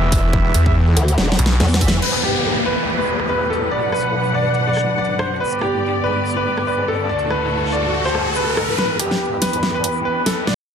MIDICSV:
0, 0, Header, 1, 9, 480
1, 0, Start_track
1, 0, Key_signature, 1, "minor"
1, 0, Tempo, 422535
1, 378, Time_signature, 4, 2, 24, 8
1, 11978, End_track
2, 0, Start_track
2, 0, Title_t, "Brass ensemble"
2, 0, Program_c, 0, 61
2, 0, Note_on_c, 0, 64, 86
2, 0, Note_on_c, 0, 71, 81
2, 0, Note_on_c, 0, 76, 95
2, 718, Note_off_c, 0, 64, 0
2, 718, Note_off_c, 0, 71, 0
2, 718, Note_off_c, 0, 76, 0
2, 750, Note_on_c, 0, 64, 93
2, 750, Note_on_c, 0, 71, 79
2, 750, Note_on_c, 0, 76, 105
2, 854, Note_off_c, 0, 64, 0
2, 854, Note_off_c, 0, 71, 0
2, 854, Note_off_c, 0, 76, 0
2, 2058, Note_on_c, 0, 64, 77
2, 2058, Note_on_c, 0, 71, 70
2, 2058, Note_on_c, 0, 76, 86
2, 2249, Note_off_c, 0, 64, 0
2, 2249, Note_off_c, 0, 71, 0
2, 2249, Note_off_c, 0, 76, 0
2, 11978, End_track
3, 0, Start_track
3, 0, Title_t, "Grand piano"
3, 0, Program_c, 1, 0
3, 2298, Note_on_c, 1, 71, 84
3, 2488, Note_off_c, 1, 71, 0
3, 2538, Note_on_c, 1, 67, 87
3, 2917, Note_off_c, 1, 67, 0
3, 3018, Note_on_c, 1, 71, 88
3, 3298, Note_off_c, 1, 71, 0
3, 3389, Note_on_c, 1, 71, 85
3, 3662, Note_off_c, 1, 71, 0
3, 3738, Note_on_c, 1, 71, 83
3, 3928, Note_off_c, 1, 71, 0
3, 3978, Note_on_c, 1, 69, 86
3, 4168, Note_off_c, 1, 69, 0
3, 4218, Note_on_c, 1, 74, 89
3, 4408, Note_off_c, 1, 74, 0
3, 4458, Note_on_c, 1, 71, 87
3, 4837, Note_off_c, 1, 71, 0
3, 4938, Note_on_c, 1, 74, 88
3, 5218, Note_off_c, 1, 74, 0
3, 5309, Note_on_c, 1, 74, 88
3, 5582, Note_off_c, 1, 74, 0
3, 5658, Note_on_c, 1, 74, 89
3, 5848, Note_off_c, 1, 74, 0
3, 5897, Note_on_c, 1, 72, 85
3, 6087, Note_off_c, 1, 72, 0
3, 6138, Note_on_c, 1, 71, 92
3, 6328, Note_off_c, 1, 71, 0
3, 6378, Note_on_c, 1, 67, 88
3, 6757, Note_off_c, 1, 67, 0
3, 6858, Note_on_c, 1, 71, 90
3, 7138, Note_off_c, 1, 71, 0
3, 7230, Note_on_c, 1, 71, 87
3, 7503, Note_off_c, 1, 71, 0
3, 7578, Note_on_c, 1, 71, 84
3, 7768, Note_off_c, 1, 71, 0
3, 7818, Note_on_c, 1, 69, 88
3, 8008, Note_off_c, 1, 69, 0
3, 8058, Note_on_c, 1, 74, 91
3, 8248, Note_off_c, 1, 74, 0
3, 8298, Note_on_c, 1, 71, 86
3, 8677, Note_off_c, 1, 71, 0
3, 8777, Note_on_c, 1, 74, 89
3, 9058, Note_off_c, 1, 74, 0
3, 9149, Note_on_c, 1, 72, 89
3, 9422, Note_off_c, 1, 72, 0
3, 9497, Note_on_c, 1, 71, 86
3, 9687, Note_off_c, 1, 71, 0
3, 9737, Note_on_c, 1, 69, 90
3, 9927, Note_off_c, 1, 69, 0
3, 9977, Note_on_c, 1, 71, 94
3, 10167, Note_off_c, 1, 71, 0
3, 10218, Note_on_c, 1, 67, 88
3, 10597, Note_off_c, 1, 67, 0
3, 10697, Note_on_c, 1, 71, 96
3, 10978, Note_off_c, 1, 71, 0
3, 11070, Note_on_c, 1, 71, 89
3, 11343, Note_off_c, 1, 71, 0
3, 11418, Note_on_c, 1, 71, 85
3, 11608, Note_off_c, 1, 71, 0
3, 11658, Note_on_c, 1, 69, 88
3, 11848, Note_off_c, 1, 69, 0
3, 11898, Note_on_c, 1, 74, 95
3, 11978, Note_off_c, 1, 74, 0
3, 11978, End_track
4, 0, Start_track
4, 0, Title_t, "String section"
4, 0, Program_c, 2, 48
4, 0, Note_on_c, 2, 52, 80
4, 0, Note_on_c, 2, 59, 79
4, 0, Note_on_c, 2, 67, 95
4, 2253, Note_off_c, 2, 52, 0
4, 2253, Note_off_c, 2, 59, 0
4, 2279, Note_off_c, 2, 67, 0
4, 2297, Note_on_c, 2, 40, 74
4, 2297, Note_on_c, 2, 52, 66
4, 2297, Note_on_c, 2, 59, 68
4, 2297, Note_on_c, 2, 67, 69
4, 2297, Note_on_c, 2, 71, 84
4, 4198, Note_off_c, 2, 40, 0
4, 4198, Note_off_c, 2, 52, 0
4, 4198, Note_off_c, 2, 59, 0
4, 4198, Note_off_c, 2, 67, 0
4, 4218, Note_on_c, 2, 47, 74
4, 4218, Note_on_c, 2, 54, 67
4, 4218, Note_on_c, 2, 62, 73
4, 4218, Note_on_c, 2, 78, 82
4, 6099, Note_off_c, 2, 71, 0
4, 6119, Note_off_c, 2, 47, 0
4, 6119, Note_off_c, 2, 54, 0
4, 6119, Note_off_c, 2, 62, 0
4, 6119, Note_off_c, 2, 78, 0
4, 6137, Note_on_c, 2, 43, 77
4, 6137, Note_on_c, 2, 50, 71
4, 6137, Note_on_c, 2, 59, 72
4, 6137, Note_on_c, 2, 67, 73
4, 6137, Note_on_c, 2, 74, 86
4, 8038, Note_off_c, 2, 43, 0
4, 8038, Note_off_c, 2, 59, 0
4, 8038, Note_off_c, 2, 74, 0
4, 8039, Note_off_c, 2, 67, 0
4, 8057, Note_on_c, 2, 38, 78
4, 8057, Note_on_c, 2, 57, 72
4, 8057, Note_on_c, 2, 66, 75
4, 8057, Note_on_c, 2, 69, 87
4, 9939, Note_off_c, 2, 50, 0
4, 9958, Note_off_c, 2, 38, 0
4, 9958, Note_off_c, 2, 57, 0
4, 9958, Note_off_c, 2, 66, 0
4, 9958, Note_off_c, 2, 69, 0
4, 9978, Note_on_c, 2, 40, 75
4, 9978, Note_on_c, 2, 52, 73
4, 9978, Note_on_c, 2, 59, 70
4, 9978, Note_on_c, 2, 67, 70
4, 9978, Note_on_c, 2, 71, 88
4, 11879, Note_off_c, 2, 40, 0
4, 11879, Note_off_c, 2, 52, 0
4, 11879, Note_off_c, 2, 59, 0
4, 11879, Note_off_c, 2, 67, 0
4, 11898, Note_on_c, 2, 47, 79
4, 11898, Note_on_c, 2, 54, 72
4, 11898, Note_on_c, 2, 62, 73
4, 11898, Note_on_c, 2, 78, 88
4, 11978, Note_off_c, 2, 47, 0
4, 11978, Note_off_c, 2, 54, 0
4, 11978, Note_off_c, 2, 62, 0
4, 11978, Note_off_c, 2, 71, 0
4, 11978, Note_off_c, 2, 78, 0
4, 11978, End_track
5, 0, Start_track
5, 0, Title_t, "Wobble bass"
5, 0, Program_c, 3, 39
5, 1098, Note_on_c, 3, 38, 99
5, 1321, Note_off_c, 3, 38, 0
5, 1338, Note_on_c, 3, 28, 99
5, 1561, Note_off_c, 3, 28, 0
5, 1818, Note_on_c, 3, 40, 91
5, 2281, Note_off_c, 3, 40, 0
5, 11978, End_track
6, 0, Start_track
6, 0, Title_t, "Detuned saw bass"
6, 0, Program_c, 4, 39
6, 0, Note_on_c, 4, 28, 102
6, 601, Note_off_c, 4, 28, 0
6, 618, Note_on_c, 4, 40, 101
6, 1081, Note_off_c, 4, 40, 0
6, 1578, Note_on_c, 4, 35, 98
6, 1801, Note_off_c, 4, 35, 0
6, 11978, End_track
7, 0, Start_track
7, 0, Title_t, "Downlifter"
7, 0, Program_c, 5, 103
7, 2298, Note_on_c, 5, 60, 66
7, 6138, Note_off_c, 5, 60, 0
7, 11978, End_track
8, 0, Start_track
8, 0, Title_t, "Riser"
8, 0, Program_c, 6, 103
8, 6138, Note_on_c, 6, 60, 73
8, 9978, Note_off_c, 6, 60, 0
8, 9978, Note_on_c, 6, 60, 77
8, 11978, Note_off_c, 6, 60, 0
8, 11978, End_track
9, 0, Start_track
9, 0, Title_t, "Drums"
9, 138, Note_on_c, 9, 36, 105
9, 138, Note_on_c, 9, 46, 101
9, 251, Note_off_c, 9, 46, 0
9, 252, Note_off_c, 9, 36, 0
9, 378, Note_on_c, 9, 36, 118
9, 492, Note_off_c, 9, 36, 0
9, 618, Note_on_c, 9, 37, 52
9, 618, Note_on_c, 9, 42, 79
9, 731, Note_off_c, 9, 37, 0
9, 731, Note_off_c, 9, 42, 0
9, 750, Note_on_c, 9, 36, 65
9, 864, Note_off_c, 9, 36, 0
9, 1098, Note_on_c, 9, 42, 90
9, 1212, Note_off_c, 9, 42, 0
9, 1230, Note_on_c, 9, 42, 41
9, 1338, Note_on_c, 9, 38, 75
9, 1343, Note_off_c, 9, 42, 0
9, 1452, Note_off_c, 9, 38, 0
9, 1497, Note_on_c, 9, 38, 74
9, 1578, Note_on_c, 9, 42, 87
9, 1611, Note_off_c, 9, 38, 0
9, 1658, Note_on_c, 9, 38, 89
9, 1691, Note_off_c, 9, 42, 0
9, 1771, Note_off_c, 9, 38, 0
9, 1818, Note_on_c, 9, 38, 92
9, 1931, Note_off_c, 9, 38, 0
9, 1978, Note_on_c, 9, 38, 99
9, 2058, Note_on_c, 9, 36, 62
9, 2058, Note_on_c, 9, 46, 92
9, 2091, Note_off_c, 9, 38, 0
9, 2138, Note_on_c, 9, 38, 108
9, 2172, Note_off_c, 9, 36, 0
9, 2172, Note_off_c, 9, 46, 0
9, 2252, Note_off_c, 9, 38, 0
9, 2298, Note_on_c, 9, 49, 77
9, 2412, Note_off_c, 9, 49, 0
9, 2538, Note_on_c, 9, 37, 45
9, 2652, Note_off_c, 9, 37, 0
9, 3630, Note_on_c, 9, 37, 45
9, 3743, Note_off_c, 9, 37, 0
9, 4458, Note_on_c, 9, 37, 43
9, 4571, Note_off_c, 9, 37, 0
9, 5418, Note_on_c, 9, 37, 47
9, 5532, Note_off_c, 9, 37, 0
9, 5898, Note_on_c, 9, 37, 69
9, 6012, Note_off_c, 9, 37, 0
9, 6378, Note_on_c, 9, 37, 46
9, 6492, Note_off_c, 9, 37, 0
9, 7470, Note_on_c, 9, 37, 46
9, 7583, Note_off_c, 9, 37, 0
9, 8298, Note_on_c, 9, 37, 47
9, 8412, Note_off_c, 9, 37, 0
9, 9258, Note_on_c, 9, 37, 51
9, 9372, Note_off_c, 9, 37, 0
9, 9738, Note_on_c, 9, 37, 79
9, 9852, Note_off_c, 9, 37, 0
9, 9978, Note_on_c, 9, 38, 45
9, 10092, Note_off_c, 9, 38, 0
9, 10218, Note_on_c, 9, 37, 44
9, 10218, Note_on_c, 9, 42, 78
9, 10332, Note_off_c, 9, 37, 0
9, 10332, Note_off_c, 9, 42, 0
9, 10350, Note_on_c, 9, 38, 42
9, 10463, Note_off_c, 9, 38, 0
9, 10698, Note_on_c, 9, 38, 51
9, 10698, Note_on_c, 9, 42, 83
9, 10812, Note_off_c, 9, 38, 0
9, 10812, Note_off_c, 9, 42, 0
9, 10830, Note_on_c, 9, 42, 39
9, 10938, Note_on_c, 9, 38, 53
9, 10943, Note_off_c, 9, 42, 0
9, 11051, Note_off_c, 9, 38, 0
9, 11178, Note_on_c, 9, 42, 78
9, 11292, Note_off_c, 9, 42, 0
9, 11658, Note_on_c, 9, 38, 55
9, 11658, Note_on_c, 9, 46, 90
9, 11771, Note_off_c, 9, 38, 0
9, 11771, Note_off_c, 9, 46, 0
9, 11898, Note_on_c, 9, 38, 59
9, 11978, Note_off_c, 9, 38, 0
9, 11978, End_track
0, 0, End_of_file